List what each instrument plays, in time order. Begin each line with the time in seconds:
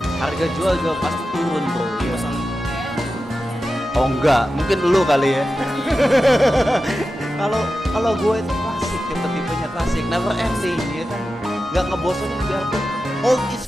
Already playing: lead electric guitar D#5
0.04 picked electric bass F2, clean electric guitar F2, harmonium G#3 F4, kick, crash
0.24 lead electric guitar C#5
0.37 lead electric guitar C#5, closed hi-hat
0.69 clean electric guitar G#3, lead electric guitar C5, kick, closed hi-hat
1.02 picked electric bass F2, clean electric guitar G#4, snare, closed hi-hat
1.34 picked electric bass F3, clean electric guitar C4, lead electric guitar G4, closed hi-hat
1.66 picked electric bass F3, clean electric guitar G#3, lead electric guitar G#4, closed hi-hat
2.00 picked electric bass A#1, clean electric guitar A#2, harmonium A#3 C#4 F4, lead electric guitar C#5, kick, closed hi-hat
2.33 closed hi-hat
2.65 clean electric guitar C#4, kick, closed hi-hat
2.96 picked electric bass A#1, clean electric guitar C5, snare, closed hi-hat
3.30 picked electric bass A#2, clean electric guitar F4, closed hi-hat
3.62 picked electric bass A#2, clean electric guitar C#4, lead electric guitar D#5, closed hi-hat
3.94 picked electric bass C#2, clean electric guitar C#3, harmonium G#3 D#4 F4, kick, closed hi-hat
4.27 lead electric guitar C#5, closed hi-hat
4.59 clean electric guitar G#3, lead electric guitar C5, kick, closed hi-hat
4.92 picked electric bass C#2, clean electric guitar F4, snare, closed hi-hat
5.25 picked electric bass C#3, clean electric guitar D#4, lead electric guitar G4, closed hi-hat
5.57 picked electric bass C#3, clean electric guitar G#3, lead electric guitar G#4, closed hi-hat
5.90 picked electric bass D2, clean electric guitar D3, harmonium D3 F3 A#3 F4, lead electric guitar D5, kick, closed hi-hat
6.23 closed hi-hat
6.56 clean electric guitar A#3, kick, closed hi-hat
6.88 picked electric bass D2, clean electric guitar F4, snare, closed hi-hat
7.20 picked electric bass D3, clean electric guitar D4, closed hi-hat
7.53 picked electric bass E2, clean electric guitar A#3, lead electric guitar D#5, closed hi-hat
7.85 picked electric bass F2, clean electric guitar F2, harmonium G#3 F4, kick, closed hi-hat
8.17 lead electric guitar C#5, closed hi-hat
8.49 clean electric guitar G#3, lead electric guitar C5, kick, closed hi-hat
8.81 picked electric bass F2, clean electric guitar G#4, snare, closed hi-hat
9.15 picked electric bass F3, clean electric guitar C4, lead electric guitar G4, closed hi-hat
9.47 picked electric bass B1, clean electric guitar G#3, lead electric guitar G#4, closed hi-hat
9.79 picked electric bass A#1, clean electric guitar A#2, harmonium A#3 C#4, lead electric guitar C#5, kick, closed hi-hat
10.13 closed hi-hat
10.43 clean electric guitar C#4, lead electric guitar C5, kick, closed hi-hat
10.77 picked electric bass A#1, clean electric guitar C5, snare, closed hi-hat
11.10 picked electric bass A#2, clean electric guitar F4, closed hi-hat
11.42 picked electric bass G#2, clean electric guitar C#4, lead electric guitar D#5, closed hi-hat
11.74 picked electric bass C#2, clean electric guitar C#3, harmonium G#3 D#4, kick, closed hi-hat
12.09 lead electric guitar C#5, closed hi-hat
12.39 clean electric guitar G#3, lead electric guitar D#5, kick, closed hi-hat
12.72 picked electric bass C#2, clean electric guitar F4, lead electric guitar C5, snare, closed hi-hat
13.05 picked electric bass C#3, clean electric guitar D#4, lead electric guitar C#5, closed hi-hat
13.37 picked electric bass C2, clean electric guitar G#3, lead electric guitar A#4, closed hi-hat